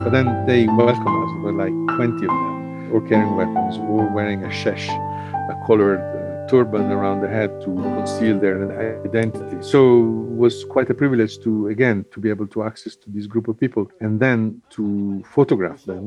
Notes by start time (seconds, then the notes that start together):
Already playing: G2 E3 G3 C4 E4 E6
0.26 G5
0.68 A2 A5
1.07 E3 C6
1.88 E6
2.29 C4 C6
3.14 A3 C4 E4 A5
3.56 F#5
3.98 G2 G5
4.43 D3
4.89 A5
5.34 G5
5.81 D4
6.77 B3 D4 G4
7.77 G2 D3
7.81 B3 D4 G4
9.34 G4
9.40 B4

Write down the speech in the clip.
But then they welcomed us. There were like 20 of them, all carrying weapons, all wearing a shesh a colored uh, turban around the head to conceal their identity. So it was quite a privilege to again to be able to access to this group of people and then to photograph them.